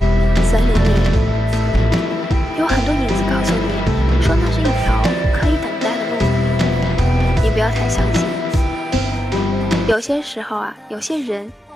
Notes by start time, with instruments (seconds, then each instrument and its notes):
Already playing: upright bass E1, string section E3 E4, felt piano G3 C4 E4 C5, flute E5
0.36 felt piano A3, snare, ride
0.59 snare
0.74 upright bass E1, felt piano A3, flute D5, snare, ride
0.85 snare, ride
0.96 snare, ride
1.05 snare, ride
1.13 upright bass A1, felt piano A4, flute E5, kick, ride
1.52 felt piano A3, ride
1.74 upright bass A1, snare
1.92 felt piano E4, snare, ride
2.31 felt piano E4, flute G5, kick, ride
2.69 upright bass G1, felt piano C4, open hi-hat
3.09 felt piano G3, snare, ride
3.47 felt piano E4, snare, ride
3.70 snare
3.86 upright bass C2, felt piano A3, kick, ride
4.09 snare
4.25 upright bass A1, felt piano G3, kick, ride
4.46 ride
4.64 felt piano C5, flute G5, ride
4.86 upright bass A1
5.03 felt piano C4, flute D5, snare, ride
5.24 kick
5.42 felt piano E4, flute E5, kick, ride
5.81 felt piano C4, flute E5, ride
6.20 upright bass E1, felt piano G3, ride
6.59 felt piano B3, snare, ride
6.82 snare
6.97 upright bass E1, felt piano B3, flute G5, ride
7.20 snare
7.36 upright bass A1, felt piano B4, flute E5, kick, ride
7.76 felt piano B3, ride
7.97 upright bass A1, snare
8.14 felt piano E4, snare, ride
8.53 felt piano E4, flute G5, kick, ride
8.92 upright bass G1, felt piano C4, open hi-hat
9.32 felt piano G3, snare, ride
9.71 felt piano E4, snare, ride